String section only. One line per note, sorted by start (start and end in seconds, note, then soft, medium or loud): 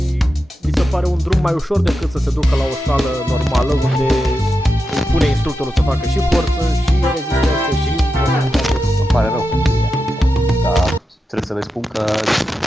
2.43 3.79 E4 medium
2.43 3.79 E5 medium
3.81 4.64 A4 medium
3.81 4.64 A5 medium
4.65 5.74 G4 medium
4.65 5.75 G5 medium
5.78 6.86 F4 medium
5.78 6.87 F5 medium
6.89 8.52 G4 medium
6.89 8.52 G5 medium
8.54 9.09 A#4 medium
8.54 9.09 A#5 medium
9.10 10.19 A4 medium
9.10 10.19 A5 medium
10.22 10.98 A#4 medium
10.22 10.98 A#5 medium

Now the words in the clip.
li se pare un drum mai ușor decât să se ducă la o sală normală unde îi pune instructorul să facă și forță, și rezistență, și mobilitate. Îmi pare rău pentru ei atunci dar trebuie să le spun că